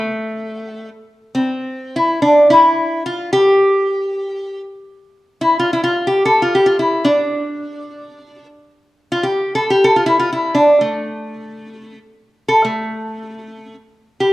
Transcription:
0.00 0.89 A3 medium
1.35 1.97 C4 medium
1.96 2.21 E4 medium
2.22 2.50 D4 medium
2.50 3.05 E4 medium
3.06 3.32 F4 medium
3.33 4.61 G4 loud
5.41 5.59 E4 medium
5.59 5.73 F4 medium
5.73 5.83 E4 medium
5.84 6.08 F4 medium
6.07 6.25 G4 medium
6.25 6.42 A4 medium
6.42 6.55 F4 medium
6.55 6.66 G4 medium
6.66 6.79 F4 medium
6.79 7.06 E4 medium
7.05 8.46 D4 medium
9.12 9.24 F4 medium
9.23 9.55 G4 medium
9.55 9.71 A4 medium
9.70 9.84 G4 medium
9.84 9.96 A4 medium
9.96 10.06 F4 medium
10.06 10.19 E4 medium
10.19 10.32 F4 medium
10.33 10.56 E4 medium
10.55 10.81 D4 medium
10.81 11.98 A3 medium
12.48 12.66 A4 medium
12.65 13.75 A3 medium
14.20 14.33 G4 medium

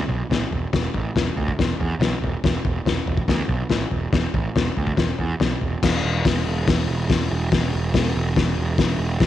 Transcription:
0.08 0.22 B1 medium
0.08 floor tom medium
0.30 0.44 A1 medium
0.30 snare medium
0.30 floor tom medium
0.51 0.65 E1 medium
0.51 floor tom medium
0.73 0.87 E1 loud
0.73 kick loud
0.73 snare loud
0.73 floor tom medium
0.94 1.08 A1 medium
0.94 kick medium
0.94 floor tom medium
1.16 1.29 E1 medium
1.16 snare loud
1.16 floor tom medium
1.36 1.50 D2 medium
1.36 floor tom medium
1.48 kick medium
1.59 1.73 E1 medium
1.59 kick medium
1.59 snare medium
1.59 floor tom medium
1.79 1.93 E2 medium
1.79 floor tom medium
1.99 2.13 B1 medium
1.99 snare loud
1.99 floor tom medium
2.20 2.35 E1 medium
2.20 floor tom medium
2.44 2.58 E1 medium
2.44 kick loud
2.44 snare loud
2.44 floor tom medium
2.65 2.79 E1 medium
2.65 kick medium
2.65 floor tom medium
2.85 2.99 E1 medium
2.85 snare loud
2.85 floor tom medium
3.06 3.20 E1 medium
3.06 floor tom medium
3.17 kick medium
3.28 3.42 D2 medium
3.28 kick medium
3.28 snare loud
3.28 floor tom medium
3.48 3.62 B1 medium
3.48 floor tom medium
3.69 3.84 A1 medium
3.69 snare loud
3.69 floor tom medium
3.91 4.06 E1 medium
3.91 floor tom medium
4.13 4.27 E1 medium
4.13 kick loud
4.13 snare loud
4.13 floor tom medium
4.34 4.48 A1 medium
4.34 kick medium
4.34 floor tom medium
4.56 4.69 E1 medium
4.56 snare loud
4.56 floor tom medium
4.77 4.91 D2 medium
4.77 floor tom medium
4.87 kick medium
4.97 5.11 E1 medium
4.97 kick medium
4.97 snare loud
4.97 floor tom medium
5.19 5.33 E2 medium
5.19 floor tom medium
5.40 5.54 B1 medium
5.40 snare loud
5.40 floor tom medium
5.61 5.75 E1 medium
5.61 floor tom medium
5.83 6.03 E1 medium
5.83 kick loud
5.83 snare loud
5.83 crash loud
6.03 6.23 E1 medium
6.25 6.45 E1 medium
6.25 kick loud
6.25 snare loud
6.25 open hi-hat medium
6.47 6.66 E1 medium
6.67 6.87 E1 medium
6.67 kick loud
6.67 snare loud
6.67 open hi-hat medium
6.89 7.08 E1 medium
7.09 7.29 E1 medium
7.09 kick loud
7.09 snare medium
7.09 open hi-hat medium
7.31 7.51 E1 medium
7.52 7.72 E1 medium
7.52 kick loud
7.52 snare loud
7.52 open hi-hat medium
7.74 7.93 E1 medium
7.94 8.14 E1 medium
7.94 kick loud
7.94 snare loud
7.94 open hi-hat medium
8.15 8.35 E1 loud
8.36 8.56 E1 medium
8.36 kick loud
8.36 snare loud
8.36 open hi-hat medium
8.57 8.77 E1 medium
8.78 8.97 E1 medium
8.78 kick loud
8.78 snare loud
8.78 open hi-hat medium
8.98 9.19 E1 medium
9.20 9.27 E1 loud
9.20 kick loud
9.20 snare loud
9.20 open hi-hat medium

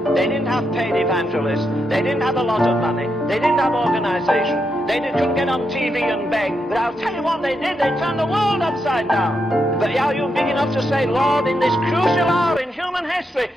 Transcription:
0.00 0.25 A2 medium
0.00 0.47 D3 soft
0.00 0.70 F3 soft
0.00 0.90 A3 soft
0.00 0.67 D4 soft
0.00 0.07 A4 medium
0.00 0.46 C5 medium
0.00 2.61 E5 medium
0.00 0.90 F5 medium
0.00 2.60 G5 medium
0.05 2.54 A1 medium
0.05 1.29 F4 soft
0.05 0.90 A4 medium
0.05 0.93 D5 medium
0.26 1.32 A2 soft
0.48 1.70 D3 soft
0.70 1.09 F3 soft
0.90 2.14 A3 medium
0.90 2.12 A4 medium
0.90 2.12 C5 medium
0.90 2.11 F5 medium
1.11 1.92 F3 soft
1.33 2.55 A2 medium
1.51 2.54 D4 soft
1.72 2.55 D3 medium
1.93 2.35 F3 medium
2.15 2.57 A3 medium
2.36 2.57 F3 medium
2.57 5.09 A#2 medium
2.57 3.82 D5 medium
2.57 3.82 F5 medium
2.57 3.40 A5 medium
2.79 3.82 F3 medium
3.00 4.26 A3 medium
3.20 3.61 D4 medium
3.42 4.04 F4 medium
3.42 3.87 A#5 loud
3.62 4.47 D4 medium
3.84 5.34 F3 medium
3.84 4.30 A5 medium
4.05 4.70 F4 medium
4.27 5.56 A3 medium
4.27 5.12 D5 medium
4.27 5.17 G5 medium
4.48 4.92 D4 medium
4.72 6.01 F4 medium
4.93 5.78 D4 soft
5.13 7.78 F2 medium
5.13 6.42 A4 soft
5.13 6.00 D5 soft
5.13 5.99 F5 medium
5.36 6.47 F3 soft
5.58 6.92 A3 soft
5.80 6.24 D4 soft
6.01 6.68 F4 medium
6.01 7.33 D5 soft
6.01 7.33 F5 soft
6.01 7.33 A5 medium
6.25 7.15 D4 soft
6.48 7.79 F3 medium
6.70 7.37 F4 soft
6.94 7.81 A3 soft
7.17 7.58 D4 soft
7.38 7.81 F4 soft
7.60 7.81 D4 soft
7.82 10.33 D2 medium
7.82 9.07 C5 soft
7.82 8.71 G5 medium
8.07 9.09 A2 soft
8.27 9.52 D3 soft
8.49 8.90 F3 soft
8.68 9.96 A3 soft
8.68 9.11 A5 medium
8.92 9.73 F3 soft
9.10 10.58 A2 medium
9.10 9.53 G5 medium
9.32 10.96 F4 soft
9.50 10.81 D3 medium
9.50 10.74 A4 medium
9.50 10.36 C5 medium
9.50 10.36 F5 medium
9.74 10.16 F3 soft
9.97 11.23 A3 soft
10.17 11.01 F3 medium
10.36 11.59 C5 medium
10.36 11.59 F5 medium
10.36 11.17 A5 medium
10.40 12.57 A1 medium
10.60 11.63 A2 soft
10.82 12.04 D3 medium
11.02 11.43 F3 medium
11.20 11.64 C6 medium
11.24 12.47 A3 medium
11.45 12.27 F3 medium
11.62 12.57 A2 medium
11.62 12.06 A#5 medium
11.85 12.57 F4 medium
12.03 12.57 D3 medium
12.03 12.57 C5 medium
12.03 12.57 F5 medium
12.03 12.57 A5 loud
12.28 12.57 F3 medium
12.48 12.57 A3 medium

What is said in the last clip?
They didn't have paid evangelists. They didn't have a lot of money. They didn't have organization. They did, couldn't get on TV and beg. But I'll tell you what they did. They turned the world upside down. But are you big enough to say, Lord, in this crucial hour in human history,